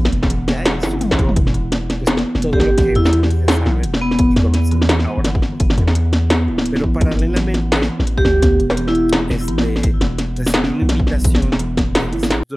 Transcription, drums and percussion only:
0.05 snare
0.12 closed hi-hat
0.23 kick, snare
0.30 closed hi-hat
0.48 snare, closed hi-hat
0.66 snare, closed hi-hat
0.83 snare, closed hi-hat
0.93 high tom
1.01 closed hi-hat, mid tom
1.11 kick, snare
1.19 kick, closed hi-hat
1.29 mid tom
1.36 kick, closed hi-hat
1.47 snare
1.54 closed hi-hat
1.72 snare, closed hi-hat
1.90 snare, closed hi-hat
2.07 snare, closed hi-hat
2.17 snare
2.35 snare
2.42 closed hi-hat
2.53 kick
2.60 snare
2.78 kick, snare, closed hi-hat
2.95 closed hi-hat
3.05 snare
3.13 closed hi-hat
3.23 snare
3.30 closed hi-hat
3.48 snare, closed hi-hat
3.66 snare
3.83 closed hi-hat
3.94 snare
4.11 snare
4.19 kick, closed hi-hat
4.36 snare, closed hi-hat
4.54 snare, closed hi-hat
4.71 closed hi-hat
4.82 snare
4.89 snare, closed hi-hat
4.99 snare
5.24 snare, closed hi-hat
5.35 kick
5.42 snare
5.60 kick, closed hi-hat
5.70 snare
5.78 closed hi-hat
5.88 snare
5.95 closed hi-hat
6.13 snare, closed hi-hat
6.30 snare, closed hi-hat
6.58 snare
6.66 closed hi-hat
6.76 snare
6.84 kick
7.01 kick, closed hi-hat
7.11 snare
7.19 closed hi-hat
7.36 snare, closed hi-hat
7.54 snare, closed hi-hat
7.72 snare, closed hi-hat
7.82 snare
8.00 snare
8.07 closed hi-hat
8.17 kick
8.25 snare
8.42 kick, snare, closed hi-hat
8.60 closed hi-hat
8.70 snare
8.77 closed hi-hat
8.88 snare
8.95 closed hi-hat
9.13 snare, closed hi-hat
9.30 snare
9.48 closed hi-hat
9.58 snare
9.76 snare
9.83 kick, closed hi-hat
10.01 snare, closed hi-hat
10.18 snare, closed hi-hat
10.36 closed hi-hat
10.46 snare
10.54 snare, closed hi-hat
10.64 snare
10.89 snare, closed hi-hat
11.00 kick
11.07 snare
11.24 kick, closed hi-hat
11.35 snare
11.42 closed hi-hat
11.52 snare
11.59 closed hi-hat
11.77 kick, snare, closed hi-hat
11.95 snare, closed hi-hat
12.13 closed hi-hat
12.23 snare
12.30 snare, closed hi-hat

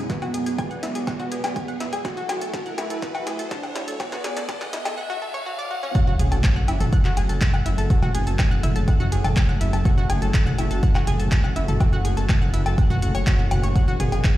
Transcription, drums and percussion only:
0.10 kick, snare, closed hi-hat
0.22 closed hi-hat, low woodblock
0.34 closed hi-hat
0.46 closed hi-hat
0.58 kick, closed hi-hat, mid tom, low woodblock
0.71 closed hi-hat
0.83 snare, closed hi-hat
0.95 closed hi-hat
1.07 kick, snare, closed hi-hat, low woodblock
1.20 closed hi-hat, mid tom
1.32 closed hi-hat
1.44 snare, closed hi-hat, low woodblock
1.56 kick, closed hi-hat
1.68 closed hi-hat
1.80 snare, closed hi-hat, mid tom
1.93 closed hi-hat, low woodblock
2.05 kick, snare, closed hi-hat
2.17 closed hi-hat
2.29 snare, closed hi-hat, low woodblock
2.41 closed hi-hat, mid tom
2.54 kick, snare, closed hi-hat
2.66 closed hi-hat
2.78 snare, closed hi-hat, low woodblock
2.90 closed hi-hat
3.02 kick, snare, closed hi-hat, mid tom
3.15 closed hi-hat, low woodblock
3.27 snare, closed hi-hat
3.39 closed hi-hat
3.51 kick, snare, closed hi-hat
3.63 closed hi-hat, mid tom, low woodblock
3.76 snare, closed hi-hat
3.88 closed hi-hat
4.00 kick, snare, closed hi-hat, low woodblock
4.12 snare, closed hi-hat
4.24 snare, closed hi-hat, mid tom
4.37 snare, closed hi-hat
4.49 kick, snare, closed hi-hat, low woodblock
4.61 snare, closed hi-hat
4.73 snare, closed hi-hat
4.85 snare, closed hi-hat, mid tom, low woodblock
5.95 kick, closed hi-hat
6.19 closed hi-hat, mid tom
6.32 closed hi-hat, low woodblock
6.44 kick, clap, closed hi-hat
6.68 closed hi-hat, low woodblock
6.80 closed hi-hat, mid tom
6.93 kick, closed hi-hat
7.05 clap
7.17 closed hi-hat, low woodblock
7.29 closed hi-hat
7.41 kick, clap, closed hi-hat, mid tom
7.54 low woodblock
7.66 closed hi-hat
7.78 closed hi-hat
7.90 kick, closed hi-hat
8.03 mid tom, low woodblock
8.15 closed hi-hat
8.27 closed hi-hat
8.39 kick, clap, closed hi-hat, low woodblock
8.63 closed hi-hat, mid tom
8.76 closed hi-hat
8.88 kick, closed hi-hat, low woodblock
9.12 closed hi-hat
9.24 closed hi-hat, mid tom, low woodblock
9.37 kick, clap, closed hi-hat
9.61 closed hi-hat
9.73 closed hi-hat, low woodblock
9.85 kick, closed hi-hat, mid tom
10.10 closed hi-hat, low woodblock
10.22 closed hi-hat
10.34 kick, clap, closed hi-hat
10.46 mid tom
10.58 closed hi-hat, low woodblock
10.71 closed hi-hat
10.83 kick, closed hi-hat
10.95 clap, low woodblock
11.07 closed hi-hat, mid tom
11.20 closed hi-hat
11.32 kick, clap, closed hi-hat
11.44 low woodblock
11.56 closed hi-hat
11.68 closed hi-hat, mid tom
11.80 kick, closed hi-hat, low woodblock
12.05 closed hi-hat
12.17 closed hi-hat
12.29 kick, clap, closed hi-hat, mid tom, low woodblock
12.54 closed hi-hat
12.66 closed hi-hat, low woodblock
12.78 kick, closed hi-hat
12.90 mid tom
13.02 closed hi-hat
13.15 closed hi-hat, low woodblock
13.27 kick, clap, closed hi-hat
13.51 closed hi-hat, mid tom, low woodblock
13.63 closed hi-hat
13.76 kick, closed hi-hat
14.00 closed hi-hat, mid tom
14.12 closed hi-hat, low woodblock
14.24 kick, clap, closed hi-hat

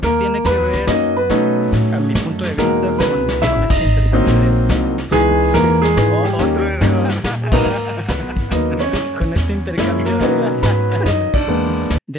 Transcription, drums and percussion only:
0.03 brush sweep, kick, snare
0.45 kick, snare, hi-hat pedal
0.73 snare
0.87 kick, snare, hi-hat pedal
1.30 brush sweep, kick, snare
1.73 kick, snare
2.15 kick, snare, hi-hat pedal
2.44 snare
2.58 brush sweep, kick, snare
3.00 kick, snare, hi-hat pedal
3.28 snare
3.42 kick, snare, hi-hat pedal
3.70 kick, crash
3.84 brush sweep
4.27 kick, snare
4.69 kick, snare, hi-hat pedal
4.98 snare
5.12 brush sweep, kick, snare
5.54 kick, snare, hi-hat pedal
5.83 snare
5.97 kick, snare, hi-hat pedal
6.25 snare
6.39 brush sweep, kick, snare
6.81 kick, snare, hi-hat pedal
7.09 snare
7.24 kick, snare, hi-hat pedal
7.52 kick, crash
7.66 brush sweep
8.08 kick, snare, hi-hat pedal
8.37 kick
8.51 kick, snare, hi-hat pedal
8.79 snare
8.93 brush sweep, kick, snare
9.21 kick
9.36 kick, snare
9.77 kick, snare, hi-hat pedal
10.06 snare
10.21 brush sweep, kick, snare
10.63 kick, snare, hi-hat pedal
10.91 snare
11.06 kick, snare, hi-hat pedal
11.34 kick, ride
11.49 brush sweep
11.90 kick, snare, hi-hat pedal

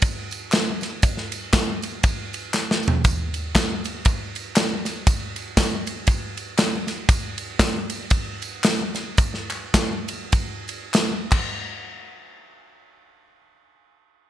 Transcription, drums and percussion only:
0.02 kick, ride, tambourine
0.31 ride, tambourine
0.52 snare, clap, ride, tambourine
0.81 snare, ride, tambourine
1.02 kick, ride, tambourine
1.17 snare
1.32 ride, tambourine
1.53 kick, snare, clap, ride, tambourine
1.82 ride, tambourine
2.03 kick, ride, tambourine
2.33 ride, tambourine
2.54 snare, clap, tambourine
2.71 snare
2.83 tambourine
2.88 floor tom
3.04 kick, ride, tambourine
3.34 ride, tambourine
3.55 kick, snare, clap, ride, tambourine
3.84 ride, tambourine
4.05 kick, ride, tambourine
4.35 ride, tambourine
4.56 snare, clap, ride, tambourine
4.85 snare, ride, tambourine
5.07 kick, ride, tambourine
5.36 ride, tambourine
5.57 kick, snare, clap, ride, tambourine
5.87 ride, tambourine
6.07 kick, ride, tambourine
6.37 ride, tambourine
6.58 snare, clap, ride, tambourine
6.87 snare, ride, tambourine
7.09 kick, ride, tambourine
7.38 ride, tambourine
7.59 kick, snare, clap, ride, tambourine
7.90 ride, tambourine
8.10 kick, ride, tambourine
8.42 ride, tambourine
8.64 snare, clap, ride, tambourine
8.95 snare, ride, tambourine
9.17 kick, ride, tambourine
9.34 snare
9.50 clap, ride, tambourine
9.74 kick, snare, clap, ride, tambourine
10.08 ride, tambourine
10.32 kick, ride, tambourine
10.68 ride, tambourine
10.94 snare, clap, ride, tambourine
11.31 kick, clap, crash

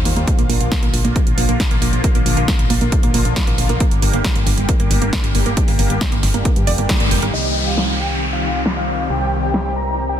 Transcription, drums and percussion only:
0.05 open hi-hat
0.17 closed hi-hat
0.27 kick, closed hi-hat
0.39 closed hi-hat
0.50 open hi-hat
0.61 closed hi-hat
0.72 kick, snare, closed hi-hat
0.83 closed hi-hat
0.94 open hi-hat
1.05 closed hi-hat
1.16 kick, closed hi-hat
1.27 closed hi-hat
1.38 open hi-hat
1.49 closed hi-hat
1.60 kick, snare, closed hi-hat
1.71 closed hi-hat
1.82 open hi-hat
1.93 closed hi-hat
2.04 kick, closed hi-hat
2.15 closed hi-hat
2.26 open hi-hat
2.37 closed hi-hat
2.48 kick, snare, closed hi-hat
2.59 closed hi-hat
2.70 open hi-hat
2.81 closed hi-hat
2.92 kick, closed hi-hat
3.03 closed hi-hat
3.14 open hi-hat
3.25 closed hi-hat
3.36 kick, snare, closed hi-hat
3.47 closed hi-hat
3.58 open hi-hat
3.69 closed hi-hat
3.80 kick, closed hi-hat
3.91 closed hi-hat
4.02 open hi-hat
4.13 closed hi-hat
4.24 kick, snare, closed hi-hat
4.36 closed hi-hat
4.47 open hi-hat
4.58 closed hi-hat
4.69 kick, closed hi-hat
4.80 closed hi-hat
4.91 open hi-hat
5.02 closed hi-hat
5.13 kick, snare, closed hi-hat
5.24 closed hi-hat
5.35 open hi-hat
5.46 closed hi-hat
5.57 kick, closed hi-hat
5.68 open hi-hat
5.79 open hi-hat
5.90 closed hi-hat
6.01 kick, snare, closed hi-hat
6.12 closed hi-hat
6.23 snare, open hi-hat
6.34 closed hi-hat
6.45 kick, closed hi-hat
6.56 closed hi-hat
6.67 open hi-hat
6.78 closed hi-hat
6.89 kick, snare, closed hi-hat
7.00 closed hi-hat
7.11 open hi-hat
7.22 closed hi-hat
7.78 snare
8.66 snare
9.54 snare

